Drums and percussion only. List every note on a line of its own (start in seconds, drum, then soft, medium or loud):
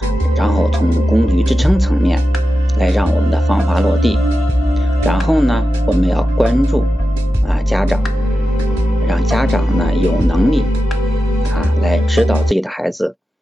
0.02 closed hi-hat medium
0.20 closed hi-hat medium
0.74 closed hi-hat medium
0.74 low woodblock medium
0.91 closed hi-hat medium
1.46 closed hi-hat medium
1.63 kick loud
1.63 closed hi-hat medium
2.16 closed hi-hat medium
2.34 finger snap loud
2.34 closed hi-hat medium
2.88 closed hi-hat medium
3.06 closed hi-hat medium
3.59 closed hi-hat medium
3.59 low woodblock medium
3.76 closed hi-hat medium
4.31 closed hi-hat medium
4.49 kick loud
4.49 closed hi-hat medium
5.02 closed hi-hat medium
5.20 finger snap medium
5.20 closed hi-hat medium
5.74 closed hi-hat medium
5.91 closed hi-hat medium
6.45 closed hi-hat medium
6.45 low woodblock medium
6.64 closed hi-hat medium
7.16 closed hi-hat medium
7.34 kick loud
7.34 closed hi-hat medium
7.87 closed hi-hat medium
8.05 finger snap loud
8.05 closed hi-hat medium
8.59 closed hi-hat medium
8.76 closed hi-hat medium
9.31 closed hi-hat medium
9.31 low woodblock medium
9.48 closed hi-hat medium
10.03 closed hi-hat medium
10.20 kick loud
10.20 closed hi-hat medium
10.74 closed hi-hat medium
10.91 finger snap medium
10.91 closed hi-hat medium
11.45 closed hi-hat medium
11.63 closed hi-hat medium
12.17 closed hi-hat medium
12.17 low woodblock medium
12.35 closed hi-hat medium